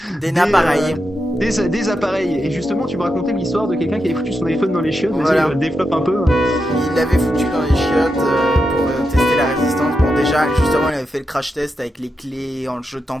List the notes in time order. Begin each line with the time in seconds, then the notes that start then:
0.48 B1
0.72 B3 D4
0.91 F#2
1.14 B3 D4
1.33 B1
1.56 B3 D4
1.76 B3 D4
1.93 F#1
2.18 A#3 C#4
2.37 C#2
2.61 A#3 C#4
2.79 F#1
3.01 A#3 C#4
3.20 A#3 C#4
3.38 B1
3.62 B3 D4
3.82 F#2
4.06 B3 D4
4.23 B1
4.47 B3 D4
4.64 B3 D4
4.83 F#1
5.06 A#3 C#4
5.26 C#2
5.49 A#3 C#4
5.68 F#1
5.90 A#3 C#4
6.07 A#3 C#4
6.26 B1 B3 D4 B4, kick
6.30 F#4
6.49 B3 D4
6.59 E4 G4, snare
6.69 F#2 B3 D4, snare
6.74 D4 F#4
6.93 B3 D4, snare
7.02 E4 G4
7.12 B1 B3 D4 F#4, kick
7.19 D4
7.33 B3 D4, snare
7.38 D4 F#4
7.44 snare
7.52 B3 D4 G4, snare
7.60 E4, snare
7.67 C#4 E4 G4, kick
7.72 F#1 A#3 F#4
7.76 C#4
7.94 A#3 C#4
8.04 D4 F#4, snare
8.13 C#2 A#3 C#4 F#4, snare
8.18 A#4
8.36 A#3 C#4, snare
8.56 F#1 A#3 C#4, kick
8.76 A#3 C#4, snare
8.86 snare
8.95 A#3 C#4, snare
9.03 snare
9.14 B1 B3 D4 B4, kick
9.19 F#4
9.37 B3 D4, snare
9.46 E4 G4, snare
9.55 F#2 B3 D4 F#4, snare
9.60 D4
9.80 B3 D4, snare
9.89 E4 G4
9.99 B1 B3 D4 F#4, kick
10.04 D4
10.21 B3 D4 F#4, snare
10.31 snare
10.39 B3 D4 G4 B4, snare
10.48 snare
10.57 F#1 A#3 C#4 F#4 A#4, kick
10.71 snare
10.81 A#3 C#4, snare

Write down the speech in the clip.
Des nappes pareils. euh, des, des appareils. Et justement, tu me racontais l'histoire de quelqu'un qui avait foutu son iPhone dans les chiottes. Vas-y, Voilà. euh, développe un peu. Il l'avait foutu dans les chiottes euh, pour euh, tester la résistance. Bon, déjà, justement, il avait fait le crash test avec les clés, en le jetant